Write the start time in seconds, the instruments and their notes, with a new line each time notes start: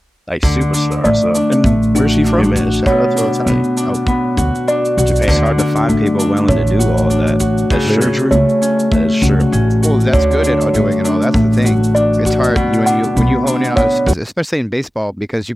0.43 upright bass D2, harp D3, kick, cabasa
0.61 cabasa
0.74 harp D4, cabasa
0.91 cabasa
1.04 upright bass A1, harp A3, music box D5, cabasa
1.22 cabasa
1.35 harp D4, cabasa
1.52 cabasa
1.64 upright bass A1, harp A3, kick, cabasa
1.83 cabasa
1.95 music box D4, harp F#4, cabasa
2.13 cabasa
2.26 harp D4, cabasa
2.44 cabasa
2.56 harp F#4, kick, cabasa
2.74 cabasa
2.86 harp B2, music box C#5, kick, cabasa
3.16 harp D4, cabasa
3.35 cabasa
3.46 upright bass B1, harp B3, cabasa
3.64 cabasa
3.77 harp D4, cabasa
3.95 cabasa
4.07 harp B3, kick, cabasa
4.37 upright bass D2, harp F#4, kick, cabasa
4.55 cabasa
4.67 harp D4, music box D5, cabasa
4.85 cabasa
4.97 upright bass B1, harp F#4, cabasa
5.07 cabasa
5.16 cabasa
5.22 cabasa
5.28 upright bass D2, harp D3, kick, cabasa
5.46 cabasa
5.58 harp D4, music box D4, cabasa
5.76 cabasa
5.88 upright bass A1, harp A3, cabasa
6.06 cabasa
6.19 harp D4, cabasa
6.37 cabasa
6.48 upright bass A1, harp A3, music box C#5, kick, cabasa
6.67 cabasa
6.79 harp F#4, cabasa
6.98 cabasa
7.10 harp D4, cabasa
7.27 cabasa
7.40 harp F#4, kick, cabasa
7.58 cabasa
7.70 harp C#3, kick, cabasa
7.88 cabasa
8.01 harp C#4, cabasa
8.19 cabasa
8.31 upright bass C#2, harp A3, music box C#5, cabasa
8.49 cabasa
8.61 harp C#4, cabasa
8.79 cabasa
8.91 harp A3, kick, cabasa
9.22 upright bass C#2, music box C#4, harp F#4, kick, cabasa
9.40 cabasa
9.52 upright bass A1, harp C#4, cabasa
9.70 cabasa
9.82 harp F#4, cabasa
10.01 cabasa
10.13 upright bass D2, harp D3, music box C#5, kick, cabasa
10.31 cabasa
10.43 harp D4, cabasa
10.61 cabasa
10.73 upright bass A1, harp A3, cabasa
10.92 cabasa
11.04 harp D4, cabasa
11.22 cabasa
11.34 upright bass A1, harp A3, kick, cabasa
11.53 cabasa
11.57 cabasa
11.62 harp F#4, cabasa
11.66 cabasa
11.76 cabasa
11.84 cabasa
11.95 harp D4, music box D5, cabasa
12.14 cabasa
12.25 harp F#4, kick, cabasa
12.44 cabasa
12.56 harp B2, kick, cabasa
12.74 cabasa
12.86 harp D4, music box F#5, cabasa
13.04 cabasa
13.16 upright bass B1, harp B3, cabasa
13.47 harp D4, cabasa
13.64 cabasa
13.76 harp B3, music box C#5, kick, cabasa
13.95 cabasa
14.06 upright bass D2, harp F#4, kick, cabasa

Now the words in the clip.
like superstar. So, and where's he hey, from? man, shout out to Ohtani out Japan. It's hard to find people willing to do all that. That's Very true. true. That is true. Well, that's good at doing it all. That's the thing. It's hard you when you when you hone in on especially in baseball because you